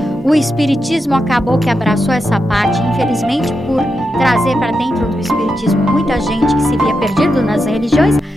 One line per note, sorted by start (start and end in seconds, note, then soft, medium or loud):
0.00 0.15 F3 soft
0.00 0.15 A#3 soft
0.00 0.16 D4 soft
0.00 1.81 F4 medium
0.00 1.39 F5 medium
0.33 0.65 A#2 medium
0.71 0.92 F3 soft
0.71 0.92 A#3 soft
0.71 0.93 D4 soft
1.10 1.42 F2 medium
1.10 1.32 A3 soft
1.48 1.76 A1 medium
1.48 1.76 A2 medium
1.86 2.14 G1 medium
1.86 2.14 G2 medium
2.24 2.53 A1 medium
2.24 2.52 A2 medium
2.64 2.95 A#1 medium
2.64 2.95 A#2 medium
2.64 2.83 G5 medium
2.85 3.00 A5 medium
3.01 3.22 F3 soft
3.01 3.22 A#3 soft
3.01 3.23 D4 soft
3.01 3.21 G5 medium
3.22 3.66 F5 medium
3.39 3.71 F1 medium
3.39 3.71 F2 medium
3.78 3.99 F3 soft
3.78 3.99 A#3 soft
3.78 3.99 D4 soft
3.78 3.98 G5 medium
3.98 4.14 A5 medium
4.14 4.46 A#1 medium
4.14 4.46 A#2 medium
4.14 4.34 A#5 medium
4.36 4.52 C6 medium
4.53 4.74 F3 soft
4.53 4.74 A#3 soft
4.53 4.74 D4 medium
4.53 4.72 A#5 medium
4.73 5.17 A#5 medium
4.91 5.23 F1 medium
4.91 5.22 F2 medium
5.30 5.50 F3 soft
5.30 5.50 A#3 medium
5.30 5.51 D4 medium
5.30 5.49 C6 medium
5.49 5.84 B5 medium
5.66 5.98 G1 medium
5.66 5.98 G2 medium
5.87 6.17 C6 medium
6.05 6.26 F3 medium
6.05 6.26 B3 soft
6.05 6.27 D4 medium
6.27 6.42 B5 medium
6.42 6.74 D2 medium
6.42 6.74 D3 medium
6.42 6.62 A5 loud
6.65 6.80 B5 medium
6.80 7.01 F3 soft
6.80 7.00 B3 medium
6.80 7.01 D4 medium
6.80 7.00 C6 loud
7.02 7.18 B5 medium
7.17 7.49 G1 medium
7.17 7.49 G2 medium
7.17 8.08 D6 loud
7.54 7.75 F3 medium
7.54 7.75 B3 medium
7.54 7.76 D4 medium
7.92 8.19 D2 medium
7.92 8.19 D3 medium